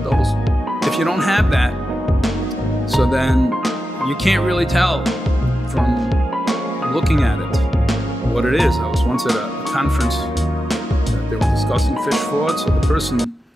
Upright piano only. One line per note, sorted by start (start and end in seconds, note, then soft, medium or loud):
0.12 0.64 G#5 loud
0.67 0.81 B5 medium
0.83 1.14 C#6 medium
1.18 1.70 D#6 medium
2.93 3.46 A#5 loud
3.52 3.65 C6 medium
3.63 3.96 D#6 medium
4.01 4.52 C6 medium
5.77 6.29 G#5 loud
6.33 6.46 B5 medium
6.49 6.80 C#6 medium
6.82 7.34 D#6 medium
8.59 9.11 A#5 loud
9.14 9.28 C#6 medium
9.29 9.61 D#6 medium
9.65 10.17 C#6 medium
11.41 11.93 G#5 loud
11.96 12.10 B5 medium
12.12 12.44 C#6 medium
12.48 12.99 D#6 medium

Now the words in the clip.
double seal. If you don't have that, so then you can't really tell from looking at it what it is. I was once at a, a conference that they were discussing fish fraud, so the person